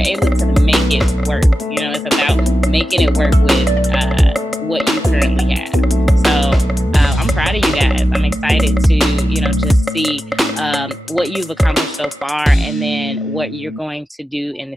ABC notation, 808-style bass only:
X:1
M:4/4
L:1/16
Q:"Swing 16ths" 1/4=174
K:Am
V:1 name="808-style bass" clef=bass
z2 B,,,12- B,,, E,, | A,,, z8 z B,,,6 | z2 B,,,12- B,,,2 | A,,, z8 z B,,,6 |
z2 B,,,12- B,,, E,, | A,,, z8 z B,,,6 | z2 B,,,12- B,,,2 | z16 |
z16 | A,,,2 z12 z2 |]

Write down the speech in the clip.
able to make it work. You know, it's about making it work with uh, what you currently have. Mm-hmm. So, uh, I'm proud of you guys. I'm excited to, you know, just see um, what you've accomplished so far and then what you're going to do in the